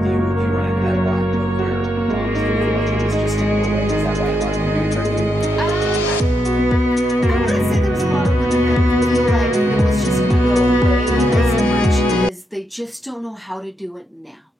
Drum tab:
SH |x-x---xxx-x-x-x-|x-x---xxx-x-x-x-|x-xx--xxx-x-xxx-|x-x---xxx-x-x-x-|
BD |----------------|----------------|----------------|o---o---o---o---|

SH |x-x---xxx-x-x-x-|x-x---xxx-x-x-x-|
BD |o---o---o---o---|o---o---o---o---|